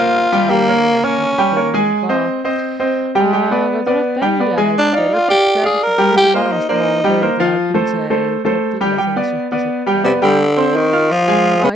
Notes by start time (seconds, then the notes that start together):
Already playing: A#3 F4 A#4 C5
0.32 G3 G4 G5
0.50 G3 A#3 G4 G5
0.68 A#3 A#4 C#5
1.04 A#3 C#4 A#4 C#5
1.38 G3 G4 G5
1.56 A#3 A#4 C#5
1.74 G#3 G#4 G#5
2.09 C4 C5 D#5
2.44 C4 C5 D#5
2.80 C4 C5 D#5
3.15 G3 G4 G5
3.33 G3 G4 G5
3.51 B3 B4 D5
3.86 B3 B4 D5
4.22 G3 G4 G5
4.40 B3 B4 D5
4.57 G#3 G#4 G#5
4.78 D4
4.93 D4 D#4 D5 F5
5.14 F4
5.28 D4 G4 D5 F5
5.63 D4 G#4 D5 F5
5.83 A#4
5.98 G3 G4 G5
6.16 G3 G4 G5
6.34 A#3 F4 A#4 C5
6.52 D#4
6.69 A#3 D#4 A#4 C5
7.04 G3 G4 G5
7.22 A#3 A#4 C5
7.40 F3 F4 F5
7.74 A3 A4 C5
8.10 A3 A4 C5
8.45 A3 A4 C5
8.81 G3 G4 G5
8.98 G3 G4 G5
9.16 B3 B4 D5
9.52 B3 B4 D5
9.86 G3 G4 G5
10.04 C3 B3 B4 D5
10.22 D3 G3 G4 G5
10.57 C4 C5 C6
10.76 D#3
10.93 F4 F5 F6
11.11 F3
11.28 G#3 G#4 G#5
11.63 D3 B3 B4 B5